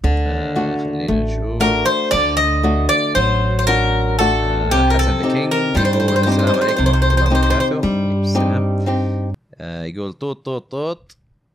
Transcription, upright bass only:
X:1
M:9/8
L:1/8
Q:3/8=39
K:none
V:1 name="Upright bass" clef=bass
D,, z A,,,2 D,,2 A,,,3 | C,, z G,,2 C,,2 G,,3 |]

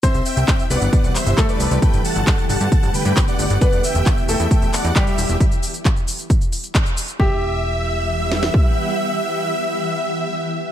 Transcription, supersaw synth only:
X:1
M:4/4
L:1/16
Q:1/4=134
K:Em
V:1 name="Supersaw synth"
[ce]2 [eg]4 [df]2 [df]2 [ce]3 [Bd]3 | [Bg]2 [fa]4 [fa]2 a2 [Bg]3 [df]3 | [df]2 [eg]4 [eg]2 [eg]2 [df]3 [Ge]3 | z16 |
e16- | e16 |]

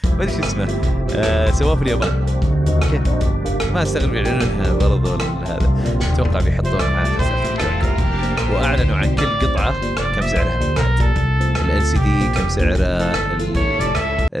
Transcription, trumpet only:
X:1
M:4/4
L:1/8
Q:"Swing" 1/4=151
K:F
V:1 name="Trumpet"
z8 | z8 | z8 | z8 |
z c d2 c2 A B- | B3 z3 d2 | c2 d e c2 B A- | A2 A2 G3 z |
z A2 z ^c d e2 |]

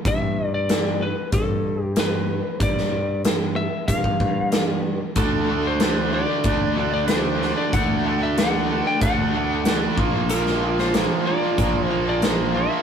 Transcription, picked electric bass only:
X:1
M:4/4
L:1/8
Q:1/4=94
K:Ddor
V:1 name="Picked electric bass" clef=bass
G,,4 G,,4 | G,,4 G,, G,,3 | D,,4 D,,4 | D,,4 D,, D,,2 _B,,,- |
_B,,,3 z B,,,4 |]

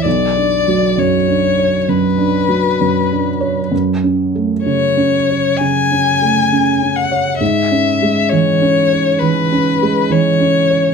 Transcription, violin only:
X:1
M:4/4
L:1/8
Q:1/4=66
K:F#m
V:1 name="Violin"
d2 c2 B4 | z2 c2 g3 f | e2 c2 B2 c2 |]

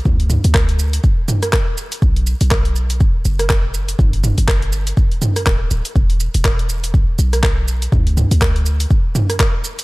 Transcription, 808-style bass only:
X:1
M:4/4
L:1/16
Q:"Swing 16ths" 1/4=122
K:Em
V:1 name="808-style bass" clef=bass
D,,3 D,,4- D,, z8 | B,,,3 B,,,4- B,,, F,,, z F,,,6 | G,,,3 G,,,4- G,,, z4 D,,, z D,,, z | E,,,3 E,,,4- E,,, B,,, z B,,,6 |
D,,3 D,,4- D,, z8 |]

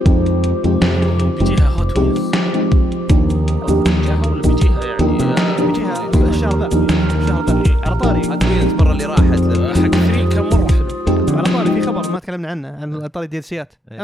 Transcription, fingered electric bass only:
X:1
M:4/4
L:1/16
Q:"Swing 16ths" 1/4=79
K:Fdor
V:1 name="Fingered electric bass" clef=bass
F,,2 z F,, F,,2 z F,,, z F,,, C,, z4 z | E,,2 z E,, E,,2 z B,,, z2 E,, C, z4 | E,,2 z E,, E,,2 z B,,, z B,,, B,,, z B,,, z F,, z | F,,2 z F,, F,,2 z F,,, z2 F,, D, z4 |]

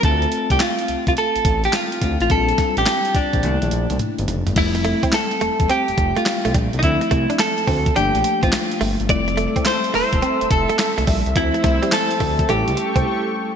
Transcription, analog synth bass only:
X:1
M:4/4
L:1/16
Q:"Swing 16ths" 1/4=106
K:F
V:1 name="Analog synth bass" clef=bass
D,,2 z C,, z2 C,, C,, z A,,, A,,,2 z2 D,, A,,, | B,,,2 z A,,, z2 B,,, B,,, C,, B,,, B,,, C,, z G,,, F,,, G,,, | F,,,3 z3 E,,, E,,, z F,,, F,,, z2 C,, B,,, C,, | D,, z C,, z3 D,,2 G,,, B,,, z A,,, z2 G,,, G,,, |
F,,,3 z3 E,,, E,,, z F,,, F,,, z2 C,, B,,, C,, | D,, z C,, z3 D,,2 A,,, ^C,, z =C,, z4 |]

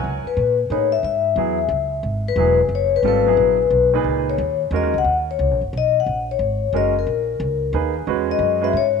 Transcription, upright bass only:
X:1
M:3/4
L:1/8
Q:"Swing" 1/4=179
K:C#dor
V:1 name="Upright bass" clef=bass
C,, z A,,2 =A,,2 | G,,2 E,,2 C,,2 | G,,,2 E,,,2 F,,,2 | G,,,2 A,,,2 B,,,2 |
C,,2 D,,2 (3E,, D,, C,, | D,,2 (3C,, A,,, F,,, B,,,2 | A,,,2 G,,,2 F,,,2 | A,,,2 C,,2 D,,2 |
E,,2 F,,2 G,,2 |]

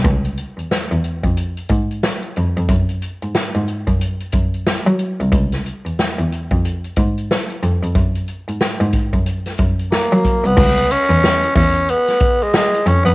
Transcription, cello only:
X:1
M:4/4
L:1/16
Q:"Swing 16ths" 1/4=91
K:Dbmix
V:1 name="Cello" clef=bass
D,,2 z _F,, z F,, z =F,, z2 A,,2 z2 F,, F,, | G,,2 z A,, z A,, z G,, z2 G,,2 z G, z =C,, | D,,2 z _F,, z F,, z =F,, z2 A,,2 z2 F,, F,, | G,,2 z A,, z A,, z G,, z2 G,,2 z G, z =C,, |
D,,2 z _F,, z2 F,,2 z6 =F,, F,, |]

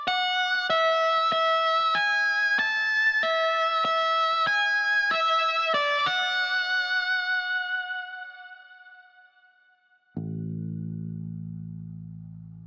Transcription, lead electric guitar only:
X:1
M:4/4
L:1/8
Q:1/4=95
K:F#m
V:1 name="Lead electric guitar"
f2 e2 e2 g2 | a2 e2 e2 g2 | e2 d f4- f- | f6 z2 |
z8 |]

